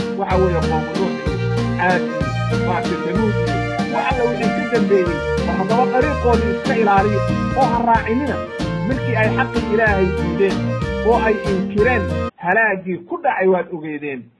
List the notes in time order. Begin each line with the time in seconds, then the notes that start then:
Already playing: G3 A#3 D4 F4 A#4
0.30 D#2 C5 D#5, kick, ride
0.35 C5
0.62 A#3 C4 D#4 G4 A#4 D5, snare, ride
0.66 A#4
0.91 A#3 C4 G4 C5, snare, ride
0.96 D#4 G4
1.24 A#1 G4 A#4, kick, ride
1.29 G4
1.37 G4 A#4
1.48 G4 A#4
1.57 A#3 C4 D#4 G4 C5, snare, ride
1.63 G4
1.89 A#3 C4 D#4 G4 A#4 D5, snare, ride
1.94 A#4
2.06 C5 D#5
2.20 A#1 D#5 G5, kick, ride
2.50 G3 A#3 D#4 G4 A#4 F5, snare, ride
2.54 A#4
2.83 G3 A#3 D#4 G4 A#4 D#5, snare, ride
2.87 A#4
3.15 A#1 A#4 D5, kick, ride
3.46 G#3 A#3 D4 F4 D5 F5, snare, ride
3.77 G#3 A#3 D4 F4 D5 G5, snare, ride
3.93 F5 G#5
3.97 F5
4.09 G1 D5 G5, kick, ride
4.34 D#5 G5
4.40 G3 A#3 D4 F4 D5 F5, snare, ride
4.74 G3 A#3 D4 F4 A#4 D#5, snare, ride
4.81 A#4 D5
4.87 C5 D#5
5.06 D2 A#4 D5, kick, ride
5.37 G3 A#3 D4 F4 G4 C5, snare, ride
5.69 G3 A#3 D4 F4 G4 A#4, snare, ride
6.00 D#2 C5 D#5, kick, ride
6.31 G3 A#3 C4 D#4 A#4 D5, snare, ride
6.64 G3 A#3 C4 D#4 G4 C5, snare, ride
6.82 A#4 D5
6.97 A#1 C5 D#5, kick, ride
7.28 G3 A#3 C4 D#4, kick
7.51 kick
7.61 G3 A#3 C4 D#4, snare
7.73 kick
7.94 F1 C5, kick, closed hi-hat
7.99 A4
8.27 A3 C4 D#4 F4 D#5, closed hi-hat
8.32 C5
8.46 A#4 D5
8.59 A1 A3 C4 D#4 F4 C5, snare, closed hi-hat
8.63 A4
8.91 A#1 A#4 D5, kick, closed hi-hat
9.15 A4 C5
9.23 A#3 D4 F4 A4 A#4, closed hi-hat
9.54 D2 A#3 D4 F4 A4, snare, closed hi-hat
9.60 A4
9.87 D#2 G4 A#4, kick, closed hi-hat
10.17 A#3 D4 D#4 G4 A#4 D5, closed hi-hat
10.22 A4 C5
10.34 A#4 D5
10.49 A#1 A#3 D4 D#4 G4 A#4 D#5, snare, closed hi-hat
10.58 D5 F5
10.65 C5 D#5
10.81 C2 A#4 D5, kick, closed hi-hat
11.12 A#3 C4 E4 G4 C5, closed hi-hat
11.44 G2 A#3 C4 E4 G4, snare, closed hi-hat
11.78 F2 F4 C5, kick, closed hi-hat
12.08 A#3 C4 D#4 F4 C5 D#5, closed hi-hat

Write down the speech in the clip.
waxa weeye qoomu nuux iyo caad iyo maaragtay tamuud iyo wax alla wixii ka dambeeyey war haddaba dariiqoodii iska ilaaliya oo ha raacinina markii ay xaqii ilaahay diideen oo ay inkireen halaagii ku dhacay waad ogeedeen.